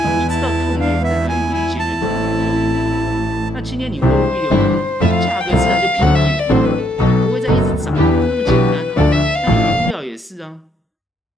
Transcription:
X:1
M:4/4
L:1/16
Q:1/4=121
K:Am
V:1 name="Bandoneon"
^g2 a4 f2 e2 g2 g2 a2- | a12 z4 | [K:C] z16 | z16 |
z16 |]
V:2 name="Violin"
E2 E4 D2 B,2 E2 E2 E2- | E12 z4 | [K:C] c8 e f2 g f4 | ^f e2 d c B A8 z2 |
B8 d e2 f4- f |]
V:3 name="String section"
[^G,B,E]16 | [A,CE]16 | [K:C] [CDE]2 z2 [CDE]2 z2 [A,EF]2 z2 [A,EF]2 z2 | [CD^F]2 z2 [CDF]2 z2 [B,^DA]2 z2 [B,DA]2 z2 |
[DEG]2 z2 [DEG]2 z2 [DFA]2 z2 [DFA]2 z2 |]
V:4 name="Grand piano" clef=bass
[E,,E,^G,B,B]16 | [A,,,A,,E,A,CA]16 | [K:C] [C,,C,E,CDG]2 z2 [G,,,G,,E,CDG]2 z2 [F,,F,CEA]2 z2 [C,,C,F,CEA]2 z2 | [D,,D,^F,CDA]2 z2 [A,,,A,,F,CDA]2 z2 [B,,,B,,F,B,^DA]2 z2 [^F,,,^F,,F,B,DA]2 z/2 _D,,/2 =D,,/2 ^D,,/2 |
[E,,E,B,DG]2 z2 [B,,,B,,E,B,DG]2 z2 [D,,D,F,A,DA]2 z2 [A,,,A,,F,A,DA]2 z/2 E,,/2 F,,/2 z/2 |]
V:5 name="Double bass" clef=bass
E,,16 | A,,,16 | [K:C] C,,2 z2 G,,,2 z2 F,,2 z2 C,,2 z2 | D,,2 z2 A,,,2 z2 B,,,2 z2 ^F,,,2 D,,2 |
E,,2 z2 B,,,2 z2 D,,2 z2 A,,,2 F,,,2 |]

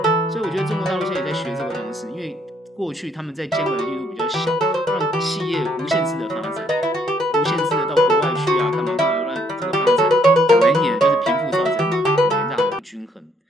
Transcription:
X:1
M:6/8
L:1/16
Q:3/8=77
K:F#phr
V:1 name="Lute"
A4 G2 F2 C4 | B,8- B,2 z2 | [K:Em] E G F3 A G B A c B A | G2 F4 E6 |
^D E F G B A G B A2 B A | G2 F4 E6 | [K:F#phr] G B A B c B ^A c B2 c2 | E2 F E G F G B A2 B G |]
V:2 name="Lute" clef=bass
E,3 C, D, E, F, G, F, E, C, ^A,, | [B,,F,]12 | [K:Em] G,6 E,2 F,2 G,2 | E,3 D, C, D, E,3 F, G, A, |
B,6 E,2 G,2 F,2 | E, D, C, D, E, F, G,3 A, G, F, | [K:F#phr] G,2 F,2 E,2 ^E,2 F,2 ^G,2 | ^A,2 F,2 E,2 D,2 C,2 B,,2 |]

